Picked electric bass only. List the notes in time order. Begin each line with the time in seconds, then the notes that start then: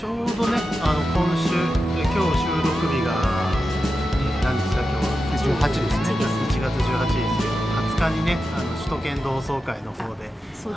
0.86 E2
1.15 E3
1.75 E2
2.04 E2
2.34 E2
3.23 F#2
3.53 C#2
4.13 C#2
4.43 F#2
4.72 C#2
5.61 A1
5.91 A2
6.50 A1
6.80 A1
7.10 A1
7.98 A1
8.28 E2
8.87 E2
9.17 A1
9.46 E2